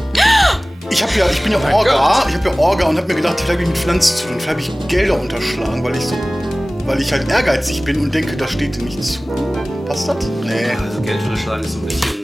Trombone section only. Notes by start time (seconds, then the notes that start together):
4.70 F#3 G#3 B3 D4
4.98 G#3 B3 D4 E4
5.09 D3 G#3 B3 F#4
5.28 G#3 B3 C#4 E4
5.38 D3 G#3 B3 F#4
5.56 G#3 B3 C#4 E4
5.85 E3 B3 C#4 G#4
6.15 F3 C4 D#4 G#4
6.42 F3 C4 D#4 G4
6.70 G#3 C4 D#4 F4
6.82 F3 G#3 C4 D4
6.99 F3 G#3 C4 D4
9.28 G3 D4 E4 A#4
9.57 G3 D4 E4 A4
9.67 G3 C4 E4 A4
9.83 G3 C4 E4 B4
9.94 G3 C4 E4 A4
10.12 E3 A3 C4 G4
10.40 E3 G3 B3 D4
10.50 G3 A3 C4 E4
10.66 F#3 C4 D#4 A4